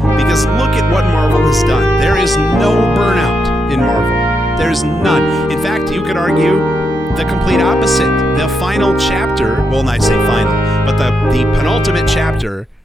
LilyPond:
<<
  \new Staff \with { instrumentName = "Horn section" } { \time 6/8 \key aes \lydian \tempo 4. = 48 << { g'8 bes'8 aes'8 f'8 g'8 g'8 | aes'4. bes'4 r8 | bes'8 g'8 aes'8 bes'4 bes'8 | g'4 aes'8 bes'4 r8 |
g'8 bes'8 aes'8 g'4. | } \\ { <c' ees'>4. r4. | <d' f'>4. <d' f'>4. | <d' g'>4. <d' g'>4. | <bes ees'>4. <ees' g'>4. |
<c' ees'>4. <c' ees'>4. | } >> }
  \new Staff \with { instrumentName = "Grand piano" } { \time 6/8 \key aes \lydian <aes ees' g' c''>4 r8 <aes ees' g' bes'>4 r8 | <aes des' d' f' bes'>4 r8 <aes d' f' c''>4 r8 | <g d' g' bes'>4 r8 <ees g d' aes' bes'>4 r8 | <g c' ees' bes'>4 r8 <g c' ees' g'>4 r8 |
<aes ees' g' bes' c''>4 r8 <aes ees' g' c''>4 r8 | }
  \new Staff \with { instrumentName = "Grand piano" } { \clef bass \time 6/8 \key aes \lydian aes,4. r4. | bes,4. r4. | ees4. r4. | c4. r4. |
aes,4. r4. | }
  \new Staff \with { instrumentName = "Slap bass" } { \clef bass \time 6/8 \key aes \lydian aes,,2~ aes,,8 aes,,8 | bes,,2~ bes,,8 d,8 | ees,2~ ees,8 bes,,8 | c,2~ c,8 g,,8 |
aes,,2~ aes,,8 aes,,8 | }
>>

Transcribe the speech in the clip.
because look at what Marvel has done. There is no burnout in Marvel. There's none. In fact, you could argue the complete opposite. The final chapter, well, not say final, but the the penultimate chapter